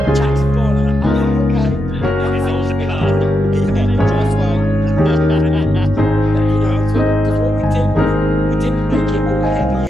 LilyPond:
<<
  \new Staff \with { instrumentName = "Grand piano" } { \time 6/8 \key des \major \tempo 4. = 61 << { des''16 r2 r8. | r2. | r2. | r2 ees''8 aes''8 |
r2 <c'' f''>16 <ees'' aes''>16 <c'' f''>16 <bes' ees''>16 | } \\ { <aes des' f' aes'>4 r8 <ces' ees' f' bes'>4 r8 | <bes des' ges' bes'>4 r8 <des' e' g' bes'>4 r8 | <des' fes' f' aes' des''>4 r8 <des' ees' g' aes' bes'>4 r8 | <c' ees' aes' c''>4 r8 <c' ees' aes' ees''>4 r8 |
<bes c' ees' aes' bes'>4 r8 <c' ees' aes' c''>4 r8 | } >> }
  \new Staff \with { instrumentName = "Grand piano" } { \clef bass \time 6/8 \key des \major des4. des4. | r4. g,4. | aes,4. ees4. | aes,4. r4. |
aes,4. r4. | }
  \new Staff \with { instrumentName = "Fingered electric bass" } { \clef bass \time 6/8 \key des \major des,4. des,4 f,,8 | ges,,4. g,,4 g,,8 | aes,,4. ees,4 g,,8 | aes,,2~ aes,,8 g,,8 |
aes,,2~ aes,,8 c,8 | }
>>